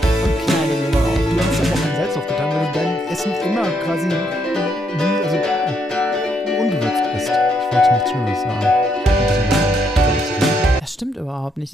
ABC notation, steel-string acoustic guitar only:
X:1
M:4/4
L:1/16
Q:1/4=133
K:D
V:1 name="Steel-string acoustic guitar"
[A,,A,CEA]3 [CEA] [A,,A,CEA] [CEA] [A,CEA] [CEA]2 [CEA] [A,CEA] [CEA] [A,,A,CEA]2 [A,CEA] [CEA] | [G,B,DB]2 [G,B,DB]2 [G,B,DB]2 [G,B,DB] [B,DB] [D,DFA] [DFA]2 [DFA] [D,DFA]2 [G,=CE=c] [G,CEc] | [=C,E,G,=CE=c]2 [G,CEc]2 [C,E,G,CEc]2 [G,CEc] [G,CEc] [B,DGB] [DGB]2 [DGB] [B,DGB]2 [A,DFd] [A,DFd] | [D,F,A,DFd]2 [A,DFd]2 [D,F,A,DFd]2 [A,DFd] [A,DFd]2 [A,DFd]2 [A,DFd] [D,F,A,DFd]2 [A,DFd] [A,DFd] |
[B,,F,B,DFB]2 [B,DFB]2 [B,,F,B,DFB]2 [B,DFB] [B,DFB]2 [B,DFB]2 [B,DFB] [B,,F,B,DFB]2 [B,DFB] [B,DFB] | [G,B,DB]2 [G,B,DB]2 [G,B,DB]2 [G,B,DB] [B,DB] [D,DFA] [DFA]2 [DFA] [D,DFA]2 [G,=CE=c] [G,CEc] |]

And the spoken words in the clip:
und knalle mir drauf. Du hast aber auch kein Salz drauf getan, weil du dein Essen immer quasi wie, also äh, ungewürzt isst. Ich wollte nichts Schlimmes sagen. Ich habe ein bisschen gebraucht, Worte zu finden. Das stimmt überhaupt nicht.